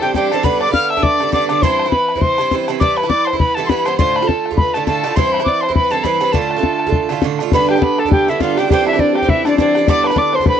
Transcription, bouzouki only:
0.03 0.14 G2 medium
0.03 0.15 E3 medium
0.03 0.16 C4 medium
0.03 0.16 D4 medium
0.15 0.31 G2 medium
0.15 0.32 E3 medium
0.15 0.33 C4 medium
0.15 0.33 D4 medium
0.32 0.42 G2 medium
0.32 0.44 E3 medium
0.32 0.45 C4 medium
0.32 0.45 D4 medium
0.43 0.67 G2 medium
0.43 0.68 D3 medium
0.43 0.68 B3 medium
0.43 0.66 D4 medium
0.68 0.98 D3 medium
0.68 0.97 B3 medium
0.68 0.96 D4 medium
0.97 1.20 D3 soft
0.97 1.21 B3 soft
0.97 1.20 D4 soft
1.20 1.31 G2 medium
1.20 1.32 D3 medium
1.20 1.33 B3 soft
1.20 1.34 D4 medium
1.32 1.48 G2 medium
1.32 1.49 D3 medium
1.32 1.50 B3 medium
1.32 1.51 D4 medium
1.49 1.62 G2 medium
1.49 1.63 D3 medium
1.49 1.63 B3 medium
1.49 1.64 D4 medium
1.63 1.86 G2 medium
1.63 1.86 E3 medium
1.63 1.86 C4 medium
1.63 1.84 E4 medium
1.86 2.16 E3 soft
1.86 2.16 C4 soft
1.86 2.14 E4 soft
2.15 2.38 E3 soft
2.15 2.39 C4 soft
2.15 2.38 E4 soft
2.38 2.51 G2 medium
2.38 2.52 E3 soft
2.38 2.52 C4 soft
2.38 2.52 E4 medium
2.52 2.67 G2 medium
2.52 2.68 E3 medium
2.52 2.69 C4 medium
2.52 2.69 E4 medium
2.68 2.79 G2 medium
2.68 2.80 E3 medium
2.68 2.82 C4 medium
2.68 2.81 E4 medium
2.80 3.04 G2 medium
2.80 3.04 E3 medium
2.80 3.04 B3 medium
2.80 3.02 E4 medium
3.03 3.35 E3 soft
3.03 3.34 B3 soft
3.03 3.32 E4 medium
3.33 3.57 E3 soft
3.33 3.57 B3 soft
3.33 3.56 E4 soft
3.57 3.68 G2 medium
3.57 3.69 E3 medium
3.57 3.70 B3 medium
3.57 3.71 E4 medium
3.69 3.84 G2 soft
3.69 3.85 E3 medium
3.69 3.86 B3 medium
3.69 3.87 E4 medium
3.85 3.98 G2 medium
3.85 3.99 E3 medium
3.85 4.00 B3 medium
3.85 4.00 E4 medium
3.99 4.22 A2 medium
3.99 4.22 D3 medium
3.99 4.23 A3 medium
3.99 4.21 F4 medium
4.22 4.53 D3 soft
4.22 4.51 A3 medium
4.22 4.49 F4 medium
4.51 4.75 D3 soft
4.51 4.75 A3 soft
4.51 4.74 F4 soft
4.75 4.86 A2 medium
4.75 4.87 D3 medium
4.75 4.88 A3 medium
4.75 4.88 F4 soft
4.87 5.02 A2 medium
4.87 5.03 D3 medium
4.87 5.04 A3 medium
4.87 5.05 F4 medium
5.04 5.16 A2 medium
5.04 5.16 D3 medium
5.04 5.18 A3 medium
5.04 5.18 F4 medium
5.16 5.40 G2 medium
5.16 5.40 E3 medium
5.16 5.40 C4 medium
5.16 5.38 E4 medium
5.40 5.70 E3 soft
5.40 5.68 C4 soft
5.40 5.67 E4 medium
5.69 5.90 E3 soft
5.69 5.92 C4 soft
5.69 5.92 E4 soft
5.90 6.02 G2 medium
5.90 6.04 E3 medium
5.90 6.04 C4 medium
5.90 6.05 E4 medium
6.04 6.19 G2 medium
6.04 6.20 E3 medium
6.04 6.21 C4 medium
6.04 6.22 E4 medium
6.20 6.33 G2 medium
6.20 6.34 E3 medium
6.20 6.34 C4 medium
6.20 6.34 E4 medium
6.33 6.57 A2 medium
6.33 6.57 D3 medium
6.33 6.57 A3 medium
6.33 6.55 F4 medium
6.56 6.89 D3 soft
6.56 6.87 A3 soft
6.56 6.85 F4 soft
6.87 7.09 D3 soft
6.87 7.10 A3 soft
6.87 7.10 F4 medium
7.09 7.21 A2 soft
7.09 7.23 D3 medium
7.09 7.24 A3 medium
7.09 7.24 F4 medium
7.23 7.39 A2 medium
7.23 7.40 D3 medium
7.23 7.41 A3 medium
7.23 7.41 F4 medium
7.40 7.53 A2 medium
7.40 7.53 D3 medium
7.40 7.54 A3 medium
7.40 7.54 F4 medium
7.53 7.76 G2 medium
7.53 7.76 D3 medium
7.53 7.76 B3 medium
7.53 7.75 D4 medium
7.76 8.08 D3 soft
7.76 8.06 B3 medium
7.76 8.05 D4 soft
8.06 8.28 D3 soft
8.06 8.29 B3 soft
8.06 8.28 D4 soft
8.28 8.39 G2 medium
8.28 8.41 D3 medium
8.28 8.42 B3 medium
8.28 8.42 D4 medium
8.41 8.56 G2 medium
8.41 8.57 D3 medium
8.41 8.58 B3 medium
8.41 8.59 D4 medium
8.57 8.70 G2 medium
8.57 8.71 D3 medium
8.57 8.71 B3 medium
8.57 8.72 D4 medium
8.72 8.94 G2 medium
8.72 8.94 E3 medium
8.72 8.94 C4 medium
8.72 8.93 D4 medium
8.94 9.24 E3 soft
8.94 9.23 C4 medium
8.94 9.21 D4 medium
9.23 9.45 E3 soft
9.23 9.46 C4 soft
9.23 9.46 D4 soft
9.46 9.58 G2 medium
9.46 9.59 E3 medium
9.46 9.59 C4 medium
9.46 9.60 D4 medium
9.59 9.74 G2 medium
9.59 9.76 E3 medium
9.59 9.76 C4 medium
9.59 9.77 D4 medium
9.76 9.87 G2 soft
9.76 9.88 E3 medium
9.76 9.89 C4 medium
9.76 9.90 D4 medium
9.88 10.11 G2 medium
9.88 10.11 D3 medium
9.88 10.12 B3 medium
9.88 10.10 D4 medium
10.11 10.42 D3 soft
10.11 10.41 B3 medium
10.11 10.40 D4 medium
10.41 10.59 D3 soft
10.41 10.59 B3 soft
10.41 10.59 D4 soft

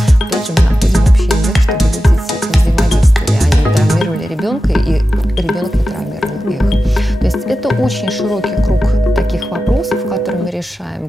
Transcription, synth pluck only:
0.21 0.26 G#3 medium
0.32 0.38 G#3 medium
0.57 0.63 G#3 medium
0.70 0.75 G#3 medium
0.95 1.00 G#3 medium
1.06 1.12 G#3 medium
1.31 1.37 G#3 medium
1.44 1.49 G#3 medium
1.68 1.74 G#3 medium
1.80 1.86 G#3 medium
2.05 2.10 G#3 medium
2.18 2.23 G#3 medium
2.42 2.47 G#3 medium
2.54 2.59 G#3 medium
2.78 2.84 G#3 medium
2.91 2.96 G#3 medium
3.16 3.21 G#3 medium
3.28 3.36 G#3 medium
3.52 3.61 A#3 medium
3.65 3.70 G#4 medium
3.77 3.85 G#3 medium
3.90 3.93 D#3 loud
4.14 4.19 G#3 medium
4.39 4.44 G#3 medium
4.50 4.56 G#3 medium
4.75 4.81 G#3 medium
4.88 4.93 G#3 medium
5.13 5.18 G#3 medium
5.24 5.30 G#3 medium
5.49 5.55 G#3 medium
5.62 5.67 G#3 medium
5.87 5.92 G#3 medium
5.98 6.04 G#3 medium
6.23 6.28 G#3 medium
6.36 6.41 G#3 medium
6.60 6.65 G#3 medium
6.72 6.78 G#3 medium
6.96 7.02 G#3 medium
7.09 7.15 G#3 medium
7.34 7.39 G#3 medium
7.46 7.51 G#3 medium
7.70 7.76 G#3 medium
7.83 7.88 G#3 medium
8.08 8.13 G#3 medium
8.19 8.25 G#3 medium
8.44 8.50 G#3 medium
8.57 8.62 G#3 medium
8.82 8.87 G#3 medium
8.93 8.99 G#3 medium
9.18 9.23 G#3 medium
9.31 9.36 G#3 medium
9.55 9.60 G#3 medium
9.67 9.73 G#3 medium
9.91 9.97 G#3 medium
10.04 10.10 G#3 medium
10.29 10.34 G#3 medium
10.41 10.46 G#3 medium

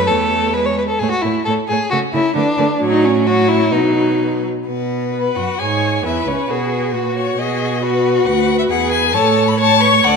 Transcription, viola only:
0.09 0.57 A3 medium
0.55 0.81 G#3 soft
1.02 1.10 A3 medium
1.24 1.32 A3 soft
1.47 1.55 A3 soft
1.71 1.79 A3 soft
1.92 2.00 A3 medium
2.14 2.22 A3 soft
2.36 2.44 A3 medium
2.59 2.67 A3 medium
2.81 3.22 F#3 medium
3.26 3.71 F#3 medium
3.73 4.46 F#3 medium
5.13 5.56 B4 soft
5.61 6.04 C#5 soft
6.05 6.52 B4 soft
6.50 6.95 G#4 medium
6.94 7.40 F#4 soft
7.38 7.82 G#4 medium
7.83 8.72 F#4 medium
8.70 9.15 G#4 medium
9.16 9.59 A4 medium
9.59 10.08 C#5 medium
10.06 10.16 D5 medium

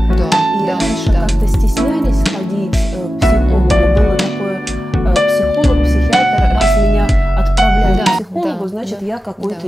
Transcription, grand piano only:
0.00 0.31 A5 loud
0.32 2.70 A5 medium
3.22 3.33 E5 medium
3.71 5.12 D5 medium
5.16 6.16 D5 medium
6.13 6.62 F#5 loud
6.61 7.61 E5 medium
7.58 8.08 F#5 loud
8.07 8.19 A#5 loud

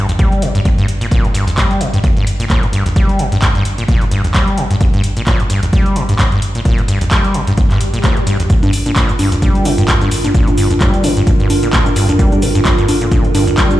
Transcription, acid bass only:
0.09 0.12 F2 loud
0.19 0.44 G3 medium
0.42 0.49 A#2 loud
0.55 0.61 G2 loud
0.65 0.70 G2 medium
0.78 0.87 G2 loud
1.01 1.07 A#2 medium
1.11 1.26 A#2 medium
1.24 1.28 F2 loud
1.34 1.45 G2 medium
1.47 1.51 F2 loud
1.57 1.82 G3 medium
1.80 1.88 A#2 loud
1.93 1.99 G2 medium
2.04 2.08 G2 medium
2.17 2.25 G2 medium
2.40 2.45 A#2 medium
2.50 2.64 A#2 loud
2.63 2.66 F2 loud
2.73 2.84 G2 medium
2.86 2.89 F2 loud
2.96 3.21 G3 medium
3.19 3.26 A#2 loud
3.32 3.38 G2 loud
3.42 3.47 G2 medium
3.55 3.64 G2 loud
3.78 3.84 A#2 medium
3.88 4.03 A#2 loud
4.01 4.05 F2 medium
4.12 4.22 G2 medium
4.25 4.28 F2 loud
4.35 4.59 G3 medium
4.58 4.65 A#2 medium
4.71 4.76 G2 loud
4.81 4.85 G2 medium
4.94 5.02 G2 loud
5.17 5.22 A#2 medium
5.27 5.41 A#2 medium
5.40 5.43 F2 loud
5.50 5.61 G2 medium
5.63 5.66 F2 loud
5.73 5.97 G3 medium
5.96 6.03 A#2 loud
6.09 6.15 G2 loud
6.19 6.23 G2 medium
6.32 6.40 G2 loud
6.55 6.61 A#2 medium
6.65 6.80 A#2 loud
6.78 6.82 F2 loud
6.88 6.99 G2 medium
7.01 7.05 F2 medium
7.11 7.36 G3 medium
7.34 7.42 A#2 loud
7.47 7.53 G2 loud
7.58 7.62 G2 medium
7.71 7.79 G2 loud
7.94 7.99 A#2 medium
8.04 8.18 A#2 loud
8.17 8.20 F2 medium
8.27 8.38 G2 medium
8.40 8.43 F2 medium
8.50 8.54 G2 medium
8.63 8.71 G2 loud
8.86 8.92 A#2 medium
8.96 9.10 A#2 loud
9.09 9.12 F2 loud
9.19 9.30 G2 medium
9.32 9.36 F2 loud
9.42 9.67 G3 medium
9.65 9.72 A#2 loud
9.78 9.84 G2 loud
9.88 9.93 G2 medium
10.01 10.10 G2 loud
10.24 10.30 A#2 medium
10.35 10.49 A#2 loud
10.48 10.51 F2 loud
10.58 10.68 G2 medium
10.71 10.74 F2 loud
10.81 11.05 G3 medium
11.04 11.11 A#2 medium
11.17 11.22 G2 loud
11.27 11.31 G2 medium
11.40 11.48 G2 loud
11.63 11.69 A#2 medium
11.73 11.88 A#2 loud
11.86 11.89 F2 loud
11.96 12.07 G2 medium
12.09 12.12 F2 loud
12.19 12.44 G3 medium
12.42 12.49 A#2 loud
12.55 12.61 G2 loud
12.65 12.70 G2 medium
12.78 12.87 G2 loud
13.01 13.07 A#2 medium
13.11 13.26 A#2 loud
13.24 13.28 F2 medium
13.34 13.45 G2 medium
13.47 13.51 F2 loud
13.58 13.80 G3 medium

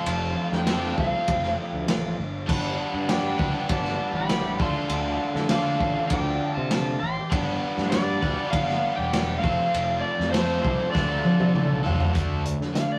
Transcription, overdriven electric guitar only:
0.00 0.65 F3 medium
0.00 0.65 A3 loud
0.00 0.65 C4 loud
0.00 0.66 F4 medium
0.00 0.66 A4 loud
0.67 2.16 F3 medium
0.67 2.17 A3 medium
0.67 2.17 C4 medium
0.67 2.17 F4 medium
0.67 2.18 A4 medium
2.47 3.37 G3 medium
2.47 3.38 B3 medium
2.47 3.40 D4 medium
2.47 3.37 B4 loud
3.38 4.59 G3 medium
3.38 4.58 B3 medium
3.38 4.59 D4 medium
3.38 4.58 B4 medium
4.59 5.48 D3 loud
4.59 5.50 D4 loud
4.59 5.49 F4 loud
4.59 5.49 A4 medium
5.50 6.99 D3 medium
5.50 7.00 D4 medium
5.50 7.00 F4 medium
5.50 7.01 A4 medium
7.30 8.20 G3 medium
7.30 8.21 B3 medium
7.30 8.20 D4 medium
7.30 8.21 B4 medium
8.22 9.42 G3 medium
8.22 9.42 B3 medium
8.22 9.42 D4 medium
8.22 9.41 B4 medium
9.42 10.32 F3 medium
9.42 10.32 A3 medium
9.42 10.32 C4 medium
9.42 10.32 F4 medium
9.42 10.33 A4 medium
10.33 10.92 F3 medium
10.33 10.92 A3 medium
10.33 10.93 C4 medium
10.33 10.93 F4 medium
10.33 10.93 A4 medium
10.94 11.83 D3 medium
10.94 11.83 D4 loud
10.94 11.83 F4 loud
10.94 11.83 A4 medium
11.84 12.12 D3 medium
11.84 12.12 D4 medium
11.84 12.13 F4 medium
11.84 12.13 A4 medium
12.13 12.42 D3 medium
12.13 12.43 A3 medium
12.13 12.43 D4 medium
12.44 12.72 D3 medium
12.44 12.72 A3 medium
12.74 12.98 D3 medium
12.74 12.98 A3 medium

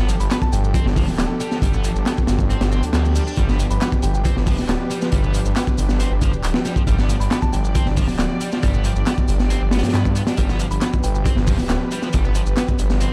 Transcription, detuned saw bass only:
0.00 0.13 G1 loud
0.20 0.27 G1 loud
0.53 0.74 G1 loud
0.74 0.83 G1 soft
0.85 1.07 G1 loud
1.08 1.16 D1 soft
1.18 1.25 D1 medium
1.62 1.88 G1 loud
1.95 2.02 G1 loud
2.28 2.54 G1 loud
2.61 2.82 G1 loud
2.83 2.91 D2 soft
2.94 3.20 D2 loud
3.37 3.64 G1 loud
3.70 3.77 G1 loud
4.03 4.25 G1 loud
4.25 4.34 G1 soft
4.36 4.57 G1 loud
4.58 4.67 D1 soft
4.69 4.76 D1 medium
5.12 5.39 G1 loud
5.46 5.52 G1 loud
5.78 6.04 G1 loud
6.11 6.32 G1 loud
6.33 6.42 D1 soft
6.44 6.51 D1 medium
6.87 7.14 G1 loud
7.20 7.27 G1 loud
7.53 7.75 G1 loud
7.75 7.84 G1 soft
7.86 8.07 G1 loud
8.08 8.17 D1 soft
8.19 8.26 D1 medium
8.63 8.89 G1 loud
8.96 9.02 G1 loud
9.28 9.55 G1 loud
9.61 9.83 G1 medium
9.83 9.92 G2 soft
9.94 10.20 G2 loud
10.38 10.64 G1 loud
10.71 10.78 G1 loud
11.04 11.25 G1 loud
11.26 11.35 G1 soft
11.37 11.58 G1 loud
11.59 11.67 D1 soft
11.69 11.76 D1 medium
12.14 12.40 G1 loud
12.46 12.53 G1 loud
12.79 13.05 G1 loud

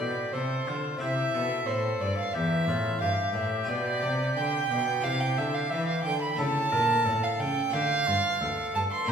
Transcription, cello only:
0.00 0.32 B2 medium
0.34 0.67 C3 medium
0.67 1.00 D3 soft
1.01 1.33 C3 medium
1.34 1.67 B2 medium
1.67 2.00 A2 medium
2.00 2.33 G2 medium
2.34 2.69 E2 medium
2.68 3.00 A2 medium
3.01 3.36 G2 medium
3.34 3.67 A2 medium
3.67 4.03 B2 medium
4.02 4.36 C3 medium
4.37 4.70 D3 medium
4.70 5.06 B2 medium
5.04 5.40 C3 medium
5.38 5.71 D3 medium
5.72 6.05 E3 medium
6.06 6.38 D3 soft
6.39 6.70 C#3 medium
6.73 7.04 A#2 medium
7.07 7.38 A2 medium
7.40 7.72 C#3 medium
7.74 8.05 D3 medium
8.08 8.39 G2 medium
8.41 8.72 D2 medium
8.75 9.06 G2 medium

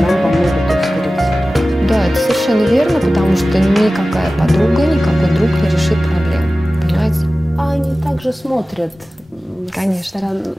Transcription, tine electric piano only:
0.00 1.52 F#3 medium
0.00 1.52 C#4 medium
0.00 1.52 F4 medium
0.00 0.08 C#5 medium
0.00 0.69 D#5 loud
0.00 1.18 F5 loud
0.08 0.71 C#5 loud
0.69 1.20 D#5 loud
1.18 1.56 F5 medium
1.55 2.98 A#3 medium
1.55 2.98 C4 soft
1.55 2.98 D#4 soft
1.55 2.99 F4 medium
1.55 2.18 A#4 medium
2.16 2.67 C5 loud
2.65 4.08 A#4 medium
3.02 4.45 F#3 medium
3.02 4.45 C#4 medium
3.02 4.45 F4 medium
4.38 8.82 D#3 medium
4.43 8.84 A#3 medium
4.48 8.87 F4 medium
4.54 8.90 F#4 medium
4.60 8.93 C#5 medium

